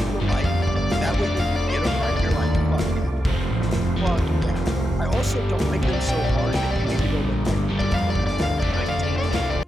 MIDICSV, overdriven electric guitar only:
0, 0, Header, 1, 2, 480
1, 0, Start_track
1, 0, Key_signature, -2, "minor"
1, 0, Tempo, 468019
1, 1413, Time_signature, 4, 2, 24, 8
1, 9878, End_track
2, 0, Start_track
2, 0, Title_t, "Overdriven electric guitar"
2, 0, Program_c, 0, 29
2, 0, Note_on_c, 0, 43, 79
2, 0, Note_on_c, 0, 50, 80
2, 0, Note_on_c, 0, 55, 90
2, 193, Note_off_c, 0, 55, 0
2, 195, Note_off_c, 0, 43, 0
2, 204, Note_off_c, 0, 50, 0
2, 205, Note_on_c, 0, 55, 84
2, 224, Note_on_c, 0, 50, 72
2, 232, Note_on_c, 0, 43, 76
2, 1146, Note_off_c, 0, 50, 0
2, 1155, Note_off_c, 0, 55, 0
2, 1159, Note_on_c, 0, 50, 85
2, 1168, Note_on_c, 0, 57, 96
2, 1169, Note_off_c, 0, 43, 0
2, 1183, Note_on_c, 0, 62, 87
2, 1873, Note_off_c, 0, 50, 0
2, 1885, Note_off_c, 0, 62, 0
2, 1891, Note_on_c, 0, 50, 67
2, 1901, Note_off_c, 0, 57, 0
2, 1905, Note_on_c, 0, 57, 77
2, 1921, Note_on_c, 0, 62, 67
2, 3080, Note_off_c, 0, 50, 0
2, 3087, Note_off_c, 0, 57, 0
2, 3095, Note_off_c, 0, 62, 0
2, 3340, Note_on_c, 0, 41, 74
2, 3353, Note_on_c, 0, 48, 89
2, 3364, Note_on_c, 0, 53, 90
2, 4044, Note_off_c, 0, 41, 0
2, 4051, Note_off_c, 0, 48, 0
2, 4053, Note_off_c, 0, 53, 0
2, 4065, Note_on_c, 0, 53, 83
2, 4082, Note_on_c, 0, 48, 75
2, 4095, Note_on_c, 0, 41, 66
2, 5247, Note_off_c, 0, 53, 0
2, 5255, Note_off_c, 0, 48, 0
2, 5262, Note_off_c, 0, 41, 0
2, 5269, Note_on_c, 0, 43, 85
2, 5280, Note_on_c, 0, 50, 80
2, 5292, Note_on_c, 0, 55, 88
2, 5968, Note_off_c, 0, 43, 0
2, 5968, Note_off_c, 0, 50, 0
2, 5972, Note_on_c, 0, 48, 92
2, 5980, Note_off_c, 0, 55, 0
2, 5984, Note_on_c, 0, 55, 84
2, 6001, Note_on_c, 0, 60, 93
2, 6679, Note_off_c, 0, 48, 0
2, 6685, Note_off_c, 0, 55, 0
2, 6691, Note_on_c, 0, 48, 72
2, 6694, Note_off_c, 0, 60, 0
2, 6704, Note_on_c, 0, 55, 83
2, 6716, Note_on_c, 0, 60, 76
2, 7158, Note_off_c, 0, 48, 0
2, 7165, Note_off_c, 0, 55, 0
2, 7169, Note_on_c, 0, 43, 75
2, 7171, Note_off_c, 0, 60, 0
2, 7185, Note_on_c, 0, 50, 82
2, 7195, Note_on_c, 0, 55, 95
2, 7874, Note_off_c, 0, 55, 0
2, 7877, Note_off_c, 0, 43, 0
2, 7885, Note_off_c, 0, 50, 0
2, 7887, Note_on_c, 0, 55, 88
2, 7906, Note_on_c, 0, 50, 78
2, 7913, Note_on_c, 0, 43, 72
2, 8822, Note_off_c, 0, 50, 0
2, 8834, Note_on_c, 0, 50, 85
2, 8835, Note_off_c, 0, 55, 0
2, 8848, Note_off_c, 0, 43, 0
2, 8848, Note_on_c, 0, 57, 88
2, 8862, Note_on_c, 0, 62, 95
2, 9537, Note_off_c, 0, 50, 0
2, 9549, Note_on_c, 0, 50, 74
2, 9561, Note_off_c, 0, 57, 0
2, 9561, Note_off_c, 0, 62, 0
2, 9565, Note_on_c, 0, 57, 74
2, 9573, Note_on_c, 0, 62, 88
2, 9878, Note_off_c, 0, 50, 0
2, 9878, Note_off_c, 0, 57, 0
2, 9878, Note_off_c, 0, 62, 0
2, 9878, End_track
0, 0, End_of_file